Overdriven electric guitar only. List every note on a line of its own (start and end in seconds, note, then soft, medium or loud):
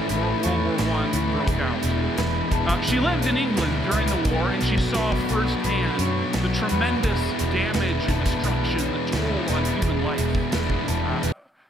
0.00 0.77 E3 medium
0.00 0.77 A3 medium
0.00 0.78 C#4 medium
0.00 0.79 E4 medium
0.78 1.45 E3 medium
0.78 1.15 A3 medium
0.78 1.13 C#4 medium
0.78 1.12 E4 medium
1.13 1.47 A3 medium
1.13 1.46 C#4 medium
1.13 1.46 E4 medium
1.47 2.17 E2 medium
1.47 2.17 B2 medium
1.47 1.84 E3 medium
1.47 1.83 G#3 loud
1.47 1.83 D4 medium
1.47 1.81 E4 medium
1.82 2.16 E3 medium
1.82 2.17 G#3 medium
1.82 2.19 D4 medium
1.82 2.19 E4 medium
2.17 2.52 E3 medium
2.17 2.52 G#3 medium
2.17 2.52 D4 medium
2.17 2.51 E4 medium
2.52 3.55 E3 medium
2.52 3.56 G#3 medium
2.52 3.58 D4 medium
2.52 3.58 E4 medium
3.56 3.93 E3 medium
3.56 3.92 G#3 medium
3.56 3.92 D4 medium
3.56 3.91 E4 medium
3.92 4.25 E3 medium
3.92 4.25 G#3 medium
3.92 4.29 D4 medium
3.92 4.24 E4 medium
4.27 4.96 B2 medium
4.27 4.95 F#3 medium
4.27 4.63 B3 loud
4.27 4.61 D4 medium
4.27 4.59 F#4 loud
4.60 4.97 B3 medium
4.60 4.98 D4 medium
4.60 4.98 F#4 medium
4.96 5.65 F#3 medium
4.96 5.33 B3 medium
4.96 5.32 D4 medium
4.96 5.30 F#4 medium
5.31 6.36 B3 medium
5.31 6.37 D4 medium
5.31 6.36 F#4 medium
6.35 7.02 F#3 medium
6.35 6.71 B3 medium
6.35 6.70 D4 medium
6.35 6.68 F#4 medium
6.69 7.05 B3 medium
6.69 7.06 D4 medium
6.69 7.02 F#4 medium
7.04 7.79 E2 loud
7.04 7.74 B2 medium
7.04 7.41 E3 medium
7.04 7.40 G#3 medium
7.04 7.39 D4 loud
7.04 7.39 E4 loud
7.39 7.73 E3 medium
7.39 7.74 G#3 medium
7.39 7.75 D4 medium
7.39 7.76 E4 medium
7.74 8.11 E3 medium
7.74 8.10 G#3 medium
7.74 8.09 D4 medium
7.74 8.08 E4 medium
8.08 9.13 E3 medium
8.08 9.14 G#3 medium
8.08 9.15 D4 medium
8.08 9.15 E4 medium
9.13 9.49 E3 medium
9.13 9.49 G#3 medium
9.13 9.47 D4 medium
9.13 9.47 E4 medium
9.47 9.82 E3 medium
9.47 9.83 G#3 medium
9.47 9.83 D4 medium
9.47 9.84 E4 medium
9.83 10.52 E2 medium
9.83 10.52 B2 medium
9.83 10.19 E3 medium
9.83 10.18 G#3 loud
9.83 10.17 D4 loud
9.83 10.16 E4 loud
10.18 10.51 E3 medium
10.18 10.51 G#3 medium
10.18 10.53 D4 medium
10.18 10.54 E4 medium
10.52 10.89 E3 medium
10.52 10.88 G#3 medium
10.52 10.88 D4 medium
10.52 10.87 E4 medium
10.88 11.32 E3 medium
10.88 11.32 G#3 medium
10.88 11.32 D4 medium
10.88 11.32 E4 medium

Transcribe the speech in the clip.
the World War I broke out. Uh, she lived in England during the war and she saw firsthand the tremendous damage and destruction, the toll on human life. Uh,